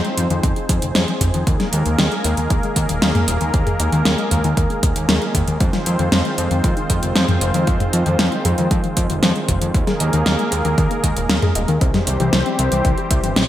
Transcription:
Already playing: F3 C4 D#4 G#4 C5
0.05 G#3, closed hi-hat
0.17 F2 F3, closed hi-hat, mid tom
0.30 F2 D#3, closed hi-hat
0.43 F2 D#3, kick, closed hi-hat
0.56 D#4, closed hi-hat
0.69 F2 G#4, kick, closed hi-hat
0.82 F1 D#3, closed hi-hat
0.95 F2 G#3, snare, closed hi-hat
1.08 F3, closed hi-hat
1.21 F1 F4, kick, closed hi-hat, mid tom
1.34 F2 D#3, closed hi-hat
1.47 D#2 D#3 G#3 A#3 A#4, kick, closed hi-hat
1.60 A#3, snare, closed hi-hat
1.73 D#2 G#3, closed hi-hat
1.86 D#2 D#3, closed hi-hat
1.99 D#2 D#3, snare, closed hi-hat
2.12 G#4, closed hi-hat
2.24 D#2 D#5, closed hi-hat
2.37 D#2 D#3, closed hi-hat
2.50 D#2 A#3, kick, closed hi-hat
2.63 G#3, closed hi-hat
2.76 D#2 A#4, kick, closed hi-hat
2.89 D#1 D#3, closed hi-hat
3.02 D#2, snare, closed hi-hat
3.15 A#3, closed hi-hat, mid tom
3.28 D#1 G#3, closed hi-hat
3.41 D#2 D#3, closed hi-hat
3.54 D#2 D#3, kick, closed hi-hat
3.67 G#4, closed hi-hat, mid tom
3.80 D#2 D#5, closed hi-hat
3.92 D#2 D#3, closed hi-hat
4.05 D#2 A#3, snare, closed hi-hat
4.18 G#3, closed hi-hat
4.31 D#2 A#4, closed hi-hat, mid tom
4.44 D#2 D#3, closed hi-hat
4.57 D#2 D#3, kick, closed hi-hat
4.70 A#3, closed hi-hat
4.83 D#1 G#3, kick, closed hi-hat
4.96 D#2 D#3, closed hi-hat
5.09 D#2 D#3, snare, closed hi-hat
5.22 G#4, closed hi-hat
5.35 D#2 D#5, kick, closed hi-hat, mid tom
5.48 D#2 D#3, closed hi-hat
5.60 F2 G#3 C4 F4 C5, kick, closed hi-hat
5.73 F3, snare, closed hi-hat
5.86 F2 F4, closed hi-hat
5.99 F2 D#3, closed hi-hat
6.12 F2 D#3, snare, closed hi-hat
6.25 G#3, closed hi-hat
6.38 F2 F3, closed hi-hat
6.51 F2 D#3, closed hi-hat
6.64 F2 D#3, kick, closed hi-hat
6.77 D#4, closed hi-hat
6.90 F2 G#4, kick, closed hi-hat
7.03 F1 D#3, closed hi-hat
7.16 F2 G#3, snare, closed hi-hat
7.28 F3, closed hi-hat, mid tom
7.41 F1 F4, closed hi-hat
7.54 F2 D#3, closed hi-hat
7.67 F2 D#3, kick, closed hi-hat
7.80 G#3, closed hi-hat, mid tom
7.93 F2 F3, closed hi-hat
8.06 F2 D#3, closed hi-hat
8.19 F2 D#3, snare, closed hi-hat
8.32 D#4, closed hi-hat
8.45 F2 G#4, closed hi-hat, mid tom
8.58 F2 D#3, closed hi-hat
8.71 F2 G#3, kick, closed hi-hat
8.84 F3, closed hi-hat
8.97 F2 F4, kick, closed hi-hat
9.10 F1 D#3, closed hi-hat
9.23 F2 D#3, snare, closed hi-hat
9.36 G#3, closed hi-hat
9.48 F1 F3, kick, closed hi-hat, mid tom
9.62 F2 D#3, closed hi-hat
9.74 D#2 D#3 A#3 G#4 A#4, kick, closed hi-hat
9.87 G#4, snare, closed hi-hat
10.00 D#2 D#5, closed hi-hat
10.13 D#2 D#3, closed hi-hat
10.26 D#2 A#3, snare, closed hi-hat
10.39 G#3, closed hi-hat
10.52 D#2 A#4, closed hi-hat
10.65 D#2 D#3, closed hi-hat
10.78 D#2 D#3, kick, closed hi-hat
10.91 A#3, closed hi-hat
11.04 D#2 G#3, kick, closed hi-hat
11.17 D#1 D#3, closed hi-hat
11.30 D#2 D#3, snare, closed hi-hat
11.42 G#4, closed hi-hat, mid tom
11.55 D#1 D#5, closed hi-hat
11.68 D#2 D#3, closed hi-hat
11.81 C2 E3 G3 C4 G4 C5, kick, closed hi-hat
11.94 G3, snare, closed hi-hat, mid tom
12.07 C2 C5, closed hi-hat
12.20 C2 E3, closed hi-hat
12.33 C2 E3, snare, closed hi-hat
12.46 C4, closed hi-hat
12.59 C2 G3, closed hi-hat
12.72 C2 E3, closed hi-hat
12.85 C2 E3, kick, closed hi-hat
12.98 G4, closed hi-hat
13.11 C2 E5, kick, closed hi-hat
13.24 G1 E3, closed hi-hat
13.36 A#1 C4, snare, closed hi-hat

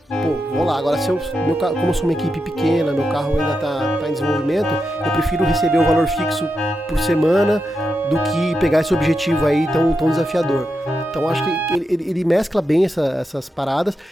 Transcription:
0.11 G#2 C4 G#4 G#5
0.49 G#2 C4
0.54 G#5
0.77 A#4
0.91 G#2 C4 C#5 G#5
1.15 C5
1.33 G#2 C4 A#4 G#5
1.74 G#2 C4 C5 G#5
1.96 A#4
2.14 G#2 C4 G#4 G#5
2.56 G#2 C4 A#4 G#5
2.78 C#5
2.96 G#2 C4 C5 G#5
3.17 C#5
3.38 G#2 D#4 D#5 G5
3.58 C5
3.79 G#2 D#4 C#5 G5
4.00 A#4
4.20 G#2 D#4 C5 G5
4.60 G#2 D#4 C#5 G5
4.82 D#5
5.00 G#2 D#4 F5 G5
5.39 G#2 D#4 G5
5.77 G#2 D#4 G5
6.17 G#2 D#4 D#5 G5
6.56 G#2 D#4 C5 G#5
6.95 G#2 D#4 G#5
7.34 G#2 D#4 G#5
7.75 G#2 D#4 C#5 G#5
8.14 G#2 D#4 D#5 G#5
8.53 G#2 D#4 C5 G#5
8.73 D#5
8.90 G#2 D#4 C#5 G#5
9.28 G#2 D#4 D#5 G#5
9.49 G5
9.66 C3 D#4 F5 G#5
10.05 C3 D#4 D#5 G#5
10.41 C3 D#4 G#5
10.47 C#5
10.85 C3 D#4 D#5 G#5
11.29 C3 D#4 G#5
11.33 G#5
11.69 C3 D#4 G#5

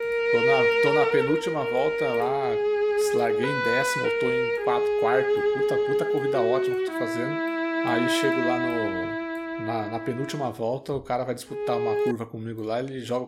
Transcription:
Already playing: A#4
1.59 A#4
2.20 G#4
3.43 B4
4.04 A#4
4.62 G#4
6.34 F#4
6.91 E4
11.49 G#4

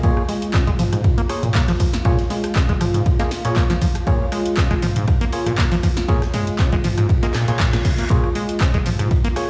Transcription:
0.03 A#2 A#3 F4 G#4 C#5, kick, ride
0.17 cross-stick
0.29 G#3, open hi-hat, ride
0.42 closed hi-hat
0.54 C#4, kick, cross-stick, snare, clap, ride
0.67 G#3, kick, closed hi-hat
0.79 F3, snare, mid tom, open hi-hat, ride
0.93 G#2, cross-stick, closed hi-hat, mid tom
1.04 kick, ride
1.18 A#3, closed hi-hat
1.29 A#3 F4 G#4 C#5, cross-stick, open hi-hat, ride
1.43 A#2, closed hi-hat, mid tom
1.54 A#3, kick, snare, clap, open hi-hat
1.68 F3, cross-stick, snare, closed hi-hat
1.80 F3, kick, open hi-hat, ride
1.93 snare, closed hi-hat
2.05 A#2 A#3 F4 G#4 C#5, kick, cross-stick, ride
2.18 snare, closed hi-hat
2.30 G#3, snare, open hi-hat, ride
2.44 cross-stick, closed hi-hat
2.55 C#4, kick, snare, clap, ride
2.69 G#3, kick, closed hi-hat
2.81 F3, cross-stick, mid tom, open hi-hat, ride
2.94 G#2, closed hi-hat, mid tom
3.06 kick, ride
3.19 A#3 F4 G#4 D#5, cross-stick, snare, closed hi-hat
3.31 snare, open hi-hat, ride
3.45 A#2 A#3 F4 G#4 C#5, snare, closed hi-hat
3.56 A#3, kick, cross-stick, snare, clap, ride
3.70 F3, snare, closed hi-hat
3.82 F3, kick, open hi-hat, ride
3.95 cross-stick, closed hi-hat, ride
4.07 A#2 A#3 F4 G#4 C#5, kick, ride
4.32 G#3, cross-stick, open hi-hat, ride
4.46 closed hi-hat
4.57 C#4, kick, snare, clap, ride
4.71 G#3, kick, cross-stick, closed hi-hat
4.82 F3, snare, mid tom, open hi-hat, ride
4.96 G#2, closed hi-hat, mid tom
5.07 kick, cross-stick, ride
5.21 A#3, closed hi-hat
5.32 A#3 F4 G#4 C#5, open hi-hat, ride
5.46 A#2, cross-stick, closed hi-hat, mid tom
5.58 A#3, kick, snare, clap, open hi-hat
5.72 F3, snare, closed hi-hat
5.83 F3, kick, cross-stick, open hi-hat, ride
5.97 snare, closed hi-hat
6.08 A#2 A#3 F4 G#4 C#5, kick, ride
6.22 cross-stick, snare, closed hi-hat
6.33 G#3, snare, mid tom, open hi-hat, ride
6.47 closed hi-hat
6.59 C#4, kick, cross-stick, snare, clap, ride
6.72 G#3, kick, closed hi-hat
6.84 F3, snare, mid tom, open hi-hat, ride
6.98 G#2, cross-stick, closed hi-hat, mid tom
7.09 kick, ride, reverse cymbal
7.23 A#3 F4 G#4 D#5, snare, closed hi-hat
7.34 A#2, cross-stick, snare, clap, open hi-hat, ride
7.48 A#2 A#3 F4 G#4 C#5, snare, closed hi-hat
7.60 A#2, kick, snare, clap, ride
7.73 A#2, cross-stick, snare, closed hi-hat
7.85 C#3, kick, snare, open hi-hat, ride
7.98 A#3, closed hi-hat
8.10 A#2 A#3 F4 G#4 C#5, kick, ride
8.24 cross-stick
8.35 G#3, open hi-hat, ride
8.49 closed hi-hat
8.60 C#4, kick, cross-stick, snare, clap, ride
8.74 G#3, kick, closed hi-hat
8.86 F3, snare, mid tom, open hi-hat, ride
8.99 G#2, cross-stick, closed hi-hat, mid tom
9.11 kick, ride
9.24 A#3, closed hi-hat
9.36 A#3 F4 G#4 C#5, cross-stick, open hi-hat, ride

